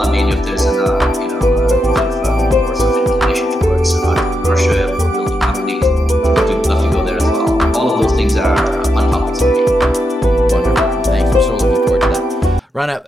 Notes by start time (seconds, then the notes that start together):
Already playing: B3 D4 E4 G4 B4 E5 A5 D6
0.03 C2, shaker
0.16 B3 D4 E4 G4, shaker
0.31 kick, shaker
0.46 shaker
0.57 C2 B3 D4 E4 G4 B4, shaker
0.73 shaker
0.86 kick, shaker
0.99 C2 B3 D4 E4 G4, clap, shaker
1.14 shaker
1.29 shaker
1.40 A1 B3 C4 E4 G4 B4 G5, kick, shaker
1.57 shaker
1.69 C5, shaker
1.83 A1 B3 C4 E4 G4, shaker
1.96 E5, kick, clap, shaker
2.12 shaker
2.24 A1 D5, shaker
2.37 B3 C4 E4 G4, shaker
2.51 C5, kick, shaker
2.67 shaker
2.78 A1 B3 C4 E4 G4 B4, shaker
2.94 shaker
3.06 kick, shaker
3.19 A1 B3 C4 E4 G4, clap, shaker
3.35 shaker
3.51 shaker
3.60 E2 G3 B3 D4 F#4 G4 A4 F#5 D6, kick, shaker
3.78 shaker
3.90 shaker
4.02 E2 B3 D4 F#4 G4, shaker
4.16 G4, kick, clap, shaker
4.32 shaker
4.44 E2 B4, shaker
4.58 B3 D4 F#4 G4, shaker
4.71 kick, shaker
4.88 shaker
4.98 E2 G4, shaker
5.13 B3 D4 G4 F#5, shaker
5.26 kick, shaker
5.41 B1, clap, shaker
5.54 B3 D4 F#4 G4, shaker
5.69 shaker
5.81 D2 A3 C4 E4 G4 C5 E5 A5, kick, shaker
5.97 shaker
6.09 B4, closed hi-hat, shaker
6.23 D2 A3 C4 E4 G4, shaker
6.37 A4, kick, clap, shaker
6.52 shaker
6.64 D2 G4, closed hi-hat, shaker
6.78 A3 C4 E4 G4, shaker
6.92 F#4, kick, shaker
7.07 shaker
7.19 D2 A3 C4 E4 G4, closed hi-hat, shaker
7.35 shaker
7.47 kick, shaker
7.61 D2 A3 C4 E4 G4, clap, shaker
7.74 closed hi-hat, shaker
7.89 shaker
8.01 C2 B3 D4 E4 G4 B4 E5, kick, shaker
8.17 shaker
8.29 closed hi-hat, shaker
8.43 C2 B3 D4 E4 G4, shaker
8.57 kick, clap, shaker
8.72 shaker
8.84 C2, closed hi-hat, shaker
8.98 B3 D4 E4 G4, shaker
9.12 kick, shaker
9.27 shaker
9.39 C2 B3 D4 E4 G4 B4, closed hi-hat, shaker
9.55 shaker
9.67 kick, shaker
9.80 C2 B3 D4 E4 G4, clap, shaker
9.94 closed hi-hat, shaker
10.10 shaker
10.21 A1 B3 C4 E4 G4 B4 G5, kick, shaker
10.37 shaker
10.49 C5, closed hi-hat, shaker
10.64 A1 B3 C4 E4 G4, shaker
10.77 E5, kick, clap, shaker
10.92 shaker
11.04 A1 D5, closed hi-hat, shaker
11.18 B3 C4 E4 G4, shaker
11.32 C5, kick, shaker
11.47 shaker
11.59 A1 B3 C4 E4 G4 B4, closed hi-hat, shaker
11.75 shaker
11.87 kick, shaker
12.01 A1 B3 C4 E4 G4, clap, shaker
12.15 closed hi-hat, shaker
12.30 shaker
12.42 E2 G3 B3 D4 F#4 F#5 D6, kick, shaker